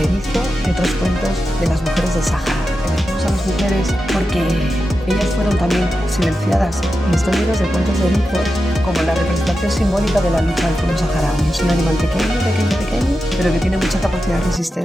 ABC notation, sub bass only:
X:1
M:4/4
L:1/16
Q:1/4=148
K:G#dor
V:1 name="Sub bass" clef=bass
D,,,2 D,,, D,,, D,,,2 D,,, D,,, D,,,2 D,,,3 D,,, D,,,2 | D,,,2 D,,, D,,, D,,,2 D,,, D,,, D,,,2 D,,, D,,, D,,2 D,,, D,, | G,,,2 G,,, G,,, G,,,2 G,,, G,,, G,,,2 G,,,3 G,,, G,,,2 | G,,,2 G,,, G,,, G,,,2 G,,, G,,, G,,,2 G,,,3 G,, G,,2 |
C,,2 C,, C,, C,,2 C,, C,, C,,2 C,,3 C,, C,,2 | C,,2 C,, C,, C,,2 C,, C,, C,,2 C,, C,, C,,2 C,, C,, | F,,,2 F,,, F,,, F,,,2 F,,, F,,, F,,,2 F,,,3 F,,, F,,,2 | F,,,2 F,,, F,,, F,,,2 F,,, F,,, F,,,2 F,,3 F,, D,,,2 |
D,,,2 D,,, D,,, D,,,2 D,,, D,,, D,,,2 D,,,3 D,,, D,,,2 |]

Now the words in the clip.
erizo y otros cuentos de las mujeres del Sáhara. Elegimos a las mujeres porque ellas fueron también silenciadas y están llenos de cuentos de erizos como la representación simbólica de la lucha del pueblo saharaui. Es un animal pequeño, pequeño, pequeño, pero que tiene mucha capacidad de